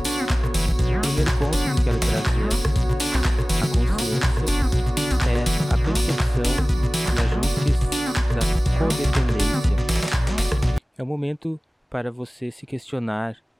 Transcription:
Already playing: D3 B3 F#4 C#5
0.04 D4, closed hi-hat, open hi-hat, tambourine
0.19 B3, tambourine
0.29 B3, kick, snare, clap, closed hi-hat
0.43 B2, cross-stick
0.54 F#1 E3, closed hi-hat, open hi-hat, tambourine
0.68 E3, kick, tambourine
0.79 B1 B2, kick, closed hi-hat, tambourine
0.93 A3
1.03 B3, snare, closed hi-hat, open hi-hat, mid tom, tambourine
1.17 B1 C#3, closed hi-hat, tambourine
1.28 B2, kick, snare, clap, closed hi-hat
1.42 B2, cross-stick, snare
1.53 F#1 D4, closed hi-hat, open hi-hat, tambourine
1.66 B3, mid tom, tambourine
1.77 B3, kick, closed hi-hat, mid tom, tambourine
1.91 B2, snare
2.02 A1 E3, snare, closed hi-hat, open hi-hat, tambourine
2.16 E3, snare, tambourine
2.26 B2, kick, clap, closed hi-hat
2.40 A3
2.50 F#1 B3, closed hi-hat, open hi-hat, tambourine
2.65 C#3, kick, cross-stick, closed hi-hat, mid tom, tambourine
2.76 B1 B2, kick, closed hi-hat, tambourine
2.89 B2
3.00 D4, closed hi-hat, open hi-hat, tambourine
3.14 B1 B3, clap, closed hi-hat, tambourine
3.25 B3, kick, snare, clap, closed hi-hat, tambourine
3.39 B2, cross-stick
3.49 F#1 E3, closed hi-hat, open hi-hat, tambourine
3.63 E3, mid tom, tambourine
3.74 B2, kick, closed hi-hat, tambourine
3.88 F#1 A3, closed hi-hat
3.98 B3, closed hi-hat, open hi-hat, tambourine
4.12 C#3, tambourine
4.23 B2, kick, snare, clap, closed hi-hat
4.37 B2, cross-stick
4.47 F#1 D4, closed hi-hat, open hi-hat, tambourine
4.61 B3, kick, tambourine
4.72 B1 B2 D5, kick, closed hi-hat, tambourine
4.86 B2
4.97 D4, snare, closed hi-hat, open hi-hat, mid tom, tambourine
5.11 B1 B3, closed hi-hat, tambourine
5.21 B3, kick, snare, clap, closed hi-hat, tambourine
5.35 B2, cross-stick, snare
5.46 F#1 E3, closed hi-hat, open hi-hat, tambourine
5.60 E3, mid tom, tambourine
5.70 B2, kick, closed hi-hat, mid tom, tambourine
5.84 A3, snare
5.95 A1 B3, closed hi-hat, open hi-hat, tambourine
6.09 C#3, snare, tambourine
6.20 B2, kick, snare, clap, closed hi-hat, tambourine
6.34 B2
6.44 F#1 D4, closed hi-hat, open hi-hat, tambourine
6.58 B3, kick, cross-stick, closed hi-hat, mid tom, tambourine
6.69 B1 B3, kick, closed hi-hat, tambourine
6.83 B2
6.94 E3, closed hi-hat, open hi-hat, tambourine
7.07 B1 E3, clap, closed hi-hat, tambourine
7.18 B2, kick, snare, clap, closed hi-hat, tambourine
7.32 A3, cross-stick
7.43 F#1 B3, closed hi-hat, open hi-hat, tambourine
7.56 C#3, mid tom, tambourine
7.67 B2, kick, closed hi-hat, tambourine
7.81 F#1 B2, closed hi-hat
7.92 D4, closed hi-hat, open hi-hat, tambourine
8.06 B3, tambourine
8.16 B3, kick, snare, clap, closed hi-hat
8.30 B2, cross-stick
8.41 F#1 E3, closed hi-hat, open hi-hat, tambourine
8.55 E3, kick, tambourine
8.65 B1 B2, kick, closed hi-hat, tambourine
8.80 A3
8.90 B3, snare, closed hi-hat, open hi-hat, mid tom, tambourine
9.04 B1 C#3, closed hi-hat, tambourine
9.15 B2, kick, snare, clap, closed hi-hat, tambourine
9.29 B2, cross-stick, snare
9.40 F#1 D4, closed hi-hat, open hi-hat, tambourine
9.53 B3, mid tom, tambourine
9.64 B3, kick, closed hi-hat, mid tom, tambourine
9.78 B2, snare
9.89 A1 E3, snare, closed hi-hat, open hi-hat, tambourine
9.96 snare, closed hi-hat
10.02 E3, snare, closed hi-hat, tambourine
10.08 snare, closed hi-hat
10.13 B2, kick, snare, clap, closed hi-hat
10.27 A3, snare, closed hi-hat
10.38 F#1 B3, snare, closed hi-hat, open hi-hat, tambourine
10.52 C#3, kick, cross-stick, closed hi-hat, mid tom, tambourine
10.62 B1 B2, kick, snare, closed hi-hat, tambourine

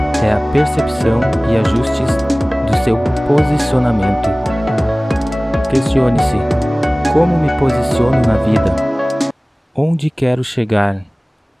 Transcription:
Already playing: D2 D3 A3 B3 D4 F#4 D5 F#5
0.14 D5 G#5, snare, closed hi-hat
0.57 F#5
0.77 D3 B3 F#4 D5 E5, closed hi-hat
0.98 C#2 C#3 G#3 B3 E4, closed hi-hat
1.02 E4 C#5
1.22 C#2 E5 F#5
1.33 C#2, kick, closed hi-hat
1.44 C#5
1.54 C#3
1.65 C#2 C#4 E5, kick, cross-stick, closed hi-hat
1.76 closed hi-hat
1.87 E5, closed hi-hat
1.98 E2
2.08 C#2 C#5, kick
2.19 closed hi-hat
2.30 C#4, snare
2.41 C#2, kick, closed hi-hat
2.52 E5, cross-stick
2.70 B1 B2 F#3 B3 D4 F#5, kick, closed hi-hat
2.74 F#4 D5
2.95 F#2 D5
3.06 B2, kick, closed hi-hat
3.16 D4, closed hi-hat
3.38 B1 F#5, kick, cross-stick, closed hi-hat
3.59 D5 G#5, snare, closed hi-hat
4.02 B2 B3 F#4 D5 F#5
4.24 D5 E5, closed hi-hat
4.43 A1 E3 A3 C#4 A4, closed hi-hat
4.48 C#5 E5
4.67 A2 E5 F#5
4.78 A2, kick, closed hi-hat
4.89 C#5
5.10 G#1 C#4 G#5, kick, cross-stick, closed hi-hat
5.16 closed hi-hat
5.21 closed hi-hat
5.27 closed hi-hat
5.32 E5, closed hi-hat
5.54 A1 C#5, kick
5.65 closed hi-hat
5.75 C#3 C#4 G#5, snare
5.86 A1, kick, closed hi-hat
5.97 E5
6.15 D2 D3 B3 F#4 F#5, kick, closed hi-hat
6.19 F#4 D5
6.40 D5
6.51 A2, kick, closed hi-hat
6.62 D4, closed hi-hat
6.83 D2 F#5, kick, cross-stick, closed hi-hat
7.05 D5 G#5, snare, closed hi-hat
7.48 F#5
7.68 D3 B3 F#4 D5 E5, closed hi-hat
7.88 C#2 C#3 G#3 B3 E4, closed hi-hat
7.93 E4 C#5
8.13 C#2 E5 F#5
8.24 C#2, kick, closed hi-hat
8.34 C#5
8.45 C#3
8.56 C#2 C#4 E5, kick, cross-stick, closed hi-hat
8.67 closed hi-hat
8.77 E5, closed hi-hat
8.99 C#5
9.10 closed hi-hat
9.21 C#4, snare

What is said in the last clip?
é a percepção e ajustes do seu posicionamento. Questione-se como me posiciono na vida? Onde quero chegar?